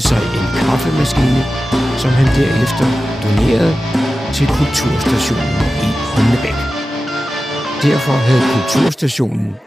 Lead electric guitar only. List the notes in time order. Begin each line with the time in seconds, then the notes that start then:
0.07 A#4
0.61 D5
0.98 D5
2.06 C5
2.25 C#5
4.49 A4
5.04 D5
5.40 F5
5.61 D5
5.99 C#5
6.18 F5
6.44 E5
6.53 F5
6.72 D5
7.08 F5
7.29 D5
7.65 C5
7.79 C5 C#5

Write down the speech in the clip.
sig en kaffemaskine, som han derefter donerede til kulturstationen i Humlebæk. Derfor havde kulturstationen